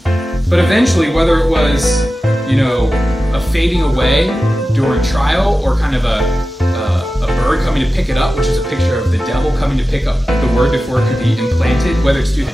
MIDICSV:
0, 0, Header, 1, 4, 480
1, 0, Start_track
1, 0, Key_signature, 0, "minor"
1, 0, Tempo, 545455
1, 1609, Time_signature, 4, 2, 24, 8
1, 10986, End_track
2, 0, Start_track
2, 0, Title_t, "Digital synth lead"
2, 0, Program_c, 0, 84
2, 1610, Note_on_c, 0, 71, 109
2, 1774, Note_off_c, 0, 71, 0
2, 1970, Note_on_c, 0, 72, 88
2, 2134, Note_off_c, 0, 72, 0
2, 2331, Note_on_c, 0, 71, 83
2, 2412, Note_off_c, 0, 71, 0
2, 3292, Note_on_c, 0, 69, 79
2, 3373, Note_off_c, 0, 69, 0
2, 3530, Note_on_c, 0, 71, 100
2, 3694, Note_off_c, 0, 71, 0
2, 3891, Note_on_c, 0, 72, 84
2, 4055, Note_off_c, 0, 72, 0
2, 4250, Note_on_c, 0, 69, 80
2, 4332, Note_off_c, 0, 69, 0
2, 5451, Note_on_c, 0, 69, 107
2, 5615, Note_off_c, 0, 69, 0
2, 5810, Note_on_c, 0, 72, 87
2, 5974, Note_off_c, 0, 72, 0
2, 6171, Note_on_c, 0, 69, 86
2, 6252, Note_off_c, 0, 69, 0
2, 7130, Note_on_c, 0, 67, 78
2, 7212, Note_off_c, 0, 67, 0
2, 7371, Note_on_c, 0, 69, 101
2, 7535, Note_off_c, 0, 69, 0
2, 7731, Note_on_c, 0, 72, 81
2, 7895, Note_off_c, 0, 72, 0
2, 8091, Note_on_c, 0, 69, 77
2, 8172, Note_off_c, 0, 69, 0
2, 9289, Note_on_c, 0, 71, 110
2, 9454, Note_off_c, 0, 71, 0
2, 9649, Note_on_c, 0, 72, 87
2, 9813, Note_off_c, 0, 72, 0
2, 10008, Note_on_c, 0, 71, 89
2, 10091, Note_off_c, 0, 71, 0
2, 10986, End_track
3, 0, Start_track
3, 0, Title_t, "Grand piano"
3, 0, Program_c, 1, 0
3, 46, Note_on_c, 1, 57, 90
3, 47, Note_on_c, 1, 60, 87
3, 48, Note_on_c, 1, 65, 82
3, 51, Note_on_c, 1, 72, 101
3, 291, Note_off_c, 1, 57, 0
3, 292, Note_off_c, 1, 60, 0
3, 293, Note_off_c, 1, 65, 0
3, 294, Note_off_c, 1, 72, 0
3, 525, Note_on_c, 1, 57, 96
3, 526, Note_on_c, 1, 60, 86
3, 528, Note_on_c, 1, 65, 89
3, 530, Note_on_c, 1, 72, 104
3, 888, Note_on_c, 1, 77, 71
3, 1015, Note_off_c, 1, 57, 0
3, 1015, Note_off_c, 1, 60, 0
3, 1016, Note_off_c, 1, 65, 0
3, 1017, Note_off_c, 1, 72, 0
3, 1112, Note_off_c, 1, 77, 0
3, 1128, Note_on_c, 1, 81, 77
3, 1366, Note_on_c, 1, 57, 101
3, 1368, Note_on_c, 1, 60, 93
3, 1368, Note_on_c, 1, 64, 92
3, 1370, Note_on_c, 1, 71, 108
3, 1559, Note_off_c, 1, 57, 0
3, 1560, Note_off_c, 1, 60, 0
3, 1561, Note_off_c, 1, 64, 0
3, 1561, Note_off_c, 1, 71, 0
3, 1574, Note_off_c, 1, 81, 0
3, 1606, Note_on_c, 1, 57, 80
3, 1608, Note_on_c, 1, 59, 71
3, 1608, Note_on_c, 1, 60, 69
3, 1610, Note_on_c, 1, 64, 72
3, 1610, Note_on_c, 1, 71, 86
3, 1790, Note_off_c, 1, 57, 0
3, 1791, Note_off_c, 1, 59, 0
3, 1792, Note_off_c, 1, 60, 0
3, 1792, Note_off_c, 1, 64, 0
3, 1792, Note_off_c, 1, 71, 0
3, 1966, Note_on_c, 1, 57, 76
3, 1968, Note_on_c, 1, 71, 67
3, 1969, Note_on_c, 1, 60, 71
3, 1970, Note_on_c, 1, 64, 69
3, 1971, Note_on_c, 1, 72, 83
3, 2272, Note_off_c, 1, 57, 0
3, 2273, Note_off_c, 1, 71, 0
3, 2274, Note_off_c, 1, 60, 0
3, 2274, Note_off_c, 1, 64, 0
3, 2275, Note_off_c, 1, 72, 0
3, 2564, Note_on_c, 1, 57, 88
3, 2565, Note_on_c, 1, 59, 86
3, 2567, Note_on_c, 1, 60, 82
3, 2568, Note_on_c, 1, 64, 87
3, 2568, Note_on_c, 1, 69, 98
3, 3054, Note_off_c, 1, 57, 0
3, 3055, Note_off_c, 1, 59, 0
3, 3056, Note_off_c, 1, 60, 0
3, 3056, Note_off_c, 1, 64, 0
3, 3056, Note_off_c, 1, 69, 0
3, 3525, Note_on_c, 1, 57, 75
3, 3526, Note_on_c, 1, 59, 72
3, 3529, Note_on_c, 1, 60, 73
3, 3529, Note_on_c, 1, 64, 73
3, 3531, Note_on_c, 1, 69, 88
3, 3649, Note_off_c, 1, 57, 0
3, 3649, Note_off_c, 1, 59, 0
3, 3651, Note_off_c, 1, 60, 0
3, 3651, Note_off_c, 1, 64, 0
3, 3652, Note_off_c, 1, 69, 0
3, 3765, Note_on_c, 1, 57, 81
3, 3766, Note_on_c, 1, 59, 72
3, 3768, Note_on_c, 1, 60, 72
3, 3769, Note_on_c, 1, 64, 74
3, 3770, Note_on_c, 1, 67, 86
3, 4011, Note_off_c, 1, 57, 0
3, 4011, Note_off_c, 1, 59, 0
3, 4012, Note_off_c, 1, 60, 0
3, 4013, Note_off_c, 1, 64, 0
3, 4013, Note_off_c, 1, 67, 0
3, 4246, Note_on_c, 1, 57, 77
3, 4247, Note_on_c, 1, 59, 75
3, 4248, Note_on_c, 1, 60, 71
3, 4249, Note_on_c, 1, 64, 73
3, 4250, Note_on_c, 1, 71, 86
3, 4735, Note_off_c, 1, 57, 0
3, 4736, Note_off_c, 1, 59, 0
3, 4736, Note_off_c, 1, 60, 0
3, 4737, Note_off_c, 1, 64, 0
3, 4737, Note_off_c, 1, 71, 0
3, 5445, Note_on_c, 1, 60, 82
3, 5447, Note_on_c, 1, 65, 69
3, 5449, Note_on_c, 1, 69, 87
3, 5630, Note_off_c, 1, 60, 0
3, 5631, Note_off_c, 1, 65, 0
3, 5632, Note_off_c, 1, 69, 0
3, 5805, Note_on_c, 1, 60, 75
3, 5807, Note_on_c, 1, 65, 71
3, 5809, Note_on_c, 1, 69, 84
3, 6112, Note_off_c, 1, 60, 0
3, 6113, Note_off_c, 1, 65, 0
3, 6114, Note_off_c, 1, 69, 0
3, 6405, Note_on_c, 1, 60, 95
3, 6407, Note_on_c, 1, 65, 86
3, 6410, Note_on_c, 1, 69, 104
3, 6895, Note_off_c, 1, 60, 0
3, 6896, Note_off_c, 1, 65, 0
3, 6897, Note_off_c, 1, 69, 0
3, 7366, Note_on_c, 1, 60, 78
3, 7368, Note_on_c, 1, 65, 72
3, 7371, Note_on_c, 1, 69, 90
3, 7489, Note_off_c, 1, 60, 0
3, 7490, Note_off_c, 1, 65, 0
3, 7492, Note_off_c, 1, 69, 0
3, 7606, Note_on_c, 1, 60, 80
3, 7608, Note_on_c, 1, 65, 71
3, 7609, Note_on_c, 1, 69, 84
3, 7851, Note_off_c, 1, 60, 0
3, 7852, Note_off_c, 1, 65, 0
3, 7853, Note_off_c, 1, 69, 0
3, 8086, Note_on_c, 1, 60, 75
3, 8088, Note_on_c, 1, 65, 71
3, 8091, Note_on_c, 1, 69, 85
3, 8575, Note_off_c, 1, 60, 0
3, 8576, Note_off_c, 1, 65, 0
3, 8578, Note_off_c, 1, 69, 0
3, 9047, Note_on_c, 1, 57, 99
3, 9047, Note_on_c, 1, 59, 92
3, 9048, Note_on_c, 1, 60, 91
3, 9050, Note_on_c, 1, 64, 87
3, 9051, Note_on_c, 1, 71, 111
3, 9528, Note_off_c, 1, 57, 0
3, 9528, Note_off_c, 1, 59, 0
3, 9528, Note_off_c, 1, 60, 0
3, 9529, Note_off_c, 1, 64, 0
3, 9530, Note_off_c, 1, 71, 0
3, 9646, Note_on_c, 1, 57, 75
3, 9647, Note_on_c, 1, 59, 71
3, 9648, Note_on_c, 1, 60, 71
3, 9650, Note_on_c, 1, 64, 73
3, 9651, Note_on_c, 1, 71, 88
3, 9952, Note_off_c, 1, 57, 0
3, 9953, Note_off_c, 1, 59, 0
3, 9953, Note_off_c, 1, 60, 0
3, 9954, Note_off_c, 1, 64, 0
3, 9955, Note_off_c, 1, 71, 0
3, 10246, Note_on_c, 1, 57, 91
3, 10246, Note_on_c, 1, 59, 83
3, 10247, Note_on_c, 1, 60, 83
3, 10249, Note_on_c, 1, 64, 84
3, 10250, Note_on_c, 1, 67, 102
3, 10735, Note_off_c, 1, 57, 0
3, 10735, Note_off_c, 1, 59, 0
3, 10736, Note_off_c, 1, 60, 0
3, 10737, Note_off_c, 1, 64, 0
3, 10737, Note_off_c, 1, 67, 0
3, 10986, End_track
4, 0, Start_track
4, 0, Title_t, "Sub bass"
4, 0, Program_c, 2, 38
4, 49, Note_on_c, 2, 41, 105
4, 142, Note_off_c, 2, 41, 0
4, 289, Note_on_c, 2, 29, 91
4, 382, Note_off_c, 2, 29, 0
4, 408, Note_on_c, 2, 41, 109
4, 596, Note_off_c, 2, 41, 0
4, 649, Note_on_c, 2, 41, 48
4, 697, Note_off_c, 2, 41, 0
4, 768, Note_on_c, 2, 41, 106
4, 862, Note_off_c, 2, 41, 0
4, 1009, Note_on_c, 2, 29, 97
4, 1103, Note_off_c, 2, 29, 0
4, 1128, Note_on_c, 2, 29, 98
4, 1316, Note_off_c, 2, 29, 0
4, 1368, Note_on_c, 2, 33, 102
4, 1556, Note_off_c, 2, 33, 0
4, 1608, Note_on_c, 2, 33, 111
4, 1796, Note_off_c, 2, 33, 0
4, 1968, Note_on_c, 2, 45, 98
4, 2062, Note_off_c, 2, 45, 0
4, 2088, Note_on_c, 2, 45, 49
4, 2136, Note_off_c, 2, 45, 0
4, 2207, Note_on_c, 2, 45, 99
4, 2302, Note_off_c, 2, 45, 0
4, 2448, Note_on_c, 2, 33, 99
4, 2542, Note_off_c, 2, 33, 0
4, 2568, Note_on_c, 2, 33, 94
4, 2756, Note_off_c, 2, 33, 0
4, 2808, Note_on_c, 2, 31, 96
4, 2996, Note_off_c, 2, 31, 0
4, 3047, Note_on_c, 2, 33, 96
4, 3235, Note_off_c, 2, 33, 0
4, 3287, Note_on_c, 2, 31, 99
4, 3475, Note_off_c, 2, 31, 0
4, 3528, Note_on_c, 2, 33, 109
4, 3715, Note_off_c, 2, 33, 0
4, 3889, Note_on_c, 2, 45, 95
4, 3983, Note_off_c, 2, 45, 0
4, 4009, Note_on_c, 2, 45, 52
4, 4057, Note_off_c, 2, 45, 0
4, 4128, Note_on_c, 2, 45, 97
4, 4222, Note_off_c, 2, 45, 0
4, 4369, Note_on_c, 2, 33, 99
4, 4463, Note_off_c, 2, 33, 0
4, 4489, Note_on_c, 2, 33, 92
4, 4676, Note_off_c, 2, 33, 0
4, 4729, Note_on_c, 2, 31, 92
4, 4916, Note_off_c, 2, 31, 0
4, 4969, Note_on_c, 2, 33, 108
4, 5156, Note_off_c, 2, 33, 0
4, 5208, Note_on_c, 2, 28, 91
4, 5396, Note_off_c, 2, 28, 0
4, 5449, Note_on_c, 2, 29, 108
4, 5636, Note_off_c, 2, 29, 0
4, 5809, Note_on_c, 2, 41, 95
4, 5902, Note_off_c, 2, 41, 0
4, 5929, Note_on_c, 2, 41, 50
4, 5977, Note_off_c, 2, 41, 0
4, 6049, Note_on_c, 2, 41, 93
4, 6143, Note_off_c, 2, 41, 0
4, 6288, Note_on_c, 2, 29, 95
4, 6382, Note_off_c, 2, 29, 0
4, 6409, Note_on_c, 2, 29, 102
4, 6596, Note_off_c, 2, 29, 0
4, 6649, Note_on_c, 2, 28, 94
4, 6836, Note_off_c, 2, 28, 0
4, 6890, Note_on_c, 2, 29, 101
4, 7077, Note_off_c, 2, 29, 0
4, 7129, Note_on_c, 2, 28, 89
4, 7316, Note_off_c, 2, 28, 0
4, 7369, Note_on_c, 2, 29, 116
4, 7556, Note_off_c, 2, 29, 0
4, 7730, Note_on_c, 2, 41, 96
4, 7823, Note_off_c, 2, 41, 0
4, 7850, Note_on_c, 2, 41, 48
4, 7898, Note_off_c, 2, 41, 0
4, 7970, Note_on_c, 2, 41, 102
4, 8063, Note_off_c, 2, 41, 0
4, 8210, Note_on_c, 2, 29, 98
4, 8303, Note_off_c, 2, 29, 0
4, 8330, Note_on_c, 2, 29, 93
4, 8517, Note_off_c, 2, 29, 0
4, 8569, Note_on_c, 2, 28, 91
4, 8756, Note_off_c, 2, 28, 0
4, 8809, Note_on_c, 2, 29, 102
4, 8996, Note_off_c, 2, 29, 0
4, 9049, Note_on_c, 2, 33, 98
4, 9423, Note_off_c, 2, 33, 0
4, 9649, Note_on_c, 2, 45, 102
4, 9742, Note_off_c, 2, 45, 0
4, 9769, Note_on_c, 2, 45, 48
4, 9817, Note_off_c, 2, 45, 0
4, 9888, Note_on_c, 2, 45, 102
4, 9982, Note_off_c, 2, 45, 0
4, 10129, Note_on_c, 2, 40, 100
4, 10249, Note_on_c, 2, 33, 99
4, 10262, Note_off_c, 2, 40, 0
4, 10436, Note_off_c, 2, 33, 0
4, 10489, Note_on_c, 2, 33, 100
4, 10676, Note_off_c, 2, 33, 0
4, 10729, Note_on_c, 2, 31, 103
4, 10916, Note_off_c, 2, 31, 0
4, 10986, End_track
0, 0, End_of_file